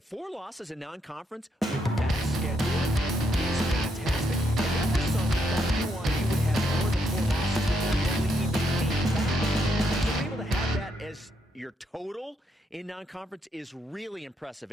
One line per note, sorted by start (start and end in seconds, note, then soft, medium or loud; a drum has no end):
1.62 snare medium
1.73 high tom medium
1.85 mid tom medium
1.98 floor tom loud
2.10 2.22 D1 medium
2.10 2.21 D2 loud
2.10 2.22 A2 loud
2.10 kick loud
2.10 open hi-hat medium
2.23 2.34 D1 medium
2.23 2.35 D2 medium
2.23 2.35 A2 medium
2.35 2.58 D1 medium
2.35 2.55 D2 medium
2.35 2.55 A2 medium
2.35 open hi-hat medium
2.59 2.83 F1 medium
2.59 2.83 F2 loud
2.59 2.84 C3 medium
2.59 2.84 F3 loud
2.59 snare loud
2.59 open hi-hat medium
2.85 2.96 D1 medium
2.85 2.96 D2 medium
2.85 2.97 A2 medium
2.85 open hi-hat medium
2.97 3.08 G1 medium
2.97 3.08 G2 medium
2.97 3.09 D3 medium
2.97 kick loud
3.09 3.21 D1 medium
3.09 3.20 D2 medium
3.09 3.21 A2 medium
3.09 open hi-hat medium
3.21 3.33 D1 medium
3.21 3.34 D2 medium
3.21 3.34 A2 medium
3.34 3.69 F1 medium
3.34 3.70 F2 medium
3.34 3.71 C3 medium
3.34 3.71 F3 loud
3.34 kick loud
3.34 open hi-hat medium
3.59 snare loud
3.59 open hi-hat medium
3.71 3.83 D1 loud
3.71 3.82 D2 medium
3.71 3.83 A2 loud
3.71 kick loud
3.83 muted distorted electric guitar stroke medium
3.83 muted picked electric bass stroke soft
3.83 open hi-hat medium
4.07 4.20 D1 loud
4.07 4.19 D2 loud
4.07 4.19 A2 loud
4.07 kick loud
4.07 open hi-hat medium
4.20 4.33 D1 medium
4.20 4.32 D2 medium
4.20 4.32 A2 medium
4.33 4.56 D1 medium
4.33 4.53 D2 medium
4.33 4.53 A2 medium
4.33 open hi-hat medium
4.58 4.81 F1 medium
4.58 4.82 F2 medium
4.58 4.82 C3 medium
4.58 4.82 F3 loud
4.58 snare loud
4.58 open hi-hat medium
4.83 4.94 D1 medium
4.83 4.94 D2 medium
4.83 4.95 A2 medium
4.83 open hi-hat medium
4.95 5.07 G1 medium
4.95 5.06 G2 medium
4.95 5.07 D3 loud
4.95 kick loud
5.07 5.19 D1 medium
5.07 5.18 D2 medium
5.07 5.18 A2 medium
5.07 open hi-hat medium
5.19 5.31 D1 medium
5.19 5.31 D2 medium
5.19 5.32 A2 medium
5.31 5.67 F1 medium
5.31 5.68 F2 medium
5.31 5.69 C3 medium
5.31 5.69 F3 medium
5.31 kick loud
5.31 open hi-hat medium
5.57 snare loud
5.57 open hi-hat medium
5.69 5.81 D1 loud
5.69 5.80 D2 medium
5.69 5.81 A2 loud
5.69 kick loud
5.81 muted picked electric bass stroke soft
5.81 muted distorted electric guitar stroke medium
5.81 open hi-hat medium
6.06 6.18 D1 loud
6.06 6.18 D2 loud
6.06 6.18 A2 loud
6.06 kick loud
6.06 open hi-hat medium
6.19 6.31 D1 medium
6.19 6.29 D2 medium
6.19 6.30 A2 medium
6.30 6.55 D1 medium
6.30 6.51 D2 medium
6.30 6.51 A2 medium
6.30 open hi-hat medium
6.55 6.79 F1 medium
6.55 6.80 F2 loud
6.55 6.80 C3 loud
6.55 6.81 F3 loud
6.55 snare loud
6.55 open hi-hat medium
6.80 6.93 D1 medium
6.80 6.92 D2 medium
6.80 6.93 A2 medium
6.80 open hi-hat medium
6.93 7.05 G1 medium
6.93 7.04 G2 loud
6.93 7.05 D3 loud
6.93 kick loud
7.05 7.17 D1 medium
7.05 7.16 D2 medium
7.05 7.16 A2 medium
7.05 open hi-hat medium
7.17 7.29 D1 medium
7.17 7.29 D2 medium
7.17 7.30 A2 medium
7.29 7.42 F1 medium
7.29 7.41 F2 loud
7.29 7.42 C3 loud
7.29 kick loud
7.29 open hi-hat medium
7.42 7.66 G1 loud
7.42 7.66 G2 medium
7.42 7.66 D3 loud
7.42 7.67 G3 loud
7.55 snare loud
7.55 open hi-hat medium
7.66 7.91 G#1 loud
7.66 7.90 G#2 medium
7.66 7.91 D#3 medium
7.66 7.91 G#3 medium
7.66 kick loud
7.80 open hi-hat medium
7.91 8.04 G1 loud
7.91 8.03 G2 loud
7.91 8.04 D3 loud
7.91 kick loud
8.03 8.16 D1 medium
8.03 8.15 D2 medium
8.03 8.15 A2 loud
8.03 kick medium
8.03 open hi-hat medium
8.16 8.28 D1 medium
8.16 8.27 D2 medium
8.16 8.28 A2 medium
8.28 8.53 D1 medium
8.28 8.49 D2 medium
8.28 8.49 A2 medium
8.28 open hi-hat medium
8.54 8.78 F1 medium
8.54 8.78 F2 medium
8.54 8.78 C3 loud
8.54 8.78 F3 loud
8.54 snare loud
8.54 open hi-hat medium
8.78 8.91 D1 medium
8.78 8.90 D2 medium
8.78 8.91 A2 medium
8.78 open hi-hat medium
8.91 9.03 G1 medium
8.91 9.02 G2 medium
8.91 9.03 D3 medium
9.04 9.15 D1 medium
9.04 9.15 D2 medium
9.04 9.15 A2 medium
9.04 snare medium
9.16 9.27 D1 medium
9.16 9.28 D2 medium
9.16 9.28 A2 medium
9.16 snare medium
9.28 9.40 F1 medium
9.28 9.39 F2 medium
9.28 9.40 C3 loud
9.40 9.64 G1 loud
9.40 9.64 G2 medium
9.40 9.64 D3 medium
9.40 9.65 G3 medium
9.40 snare medium
9.55 snare medium
9.65 9.88 G#1 loud
9.65 9.89 G#2 medium
9.65 9.90 D#3 medium
9.65 9.90 G#3 medium
9.80 snare medium
9.90 10.02 G1 loud
9.90 10.02 G2 medium
9.90 10.02 D3 loud
9.90 snare medium
10.02 10.16 D1 medium
10.02 10.17 D2 medium
10.02 10.18 A2 loud
10.02 10.18 D3 loud
10.02 kick loud
10.02 snare medium
10.51 10.75 D1 medium
10.51 10.71 D2 loud
10.51 10.72 A2 loud
10.51 10.72 D3 loud
10.51 kick loud
10.51 crash medium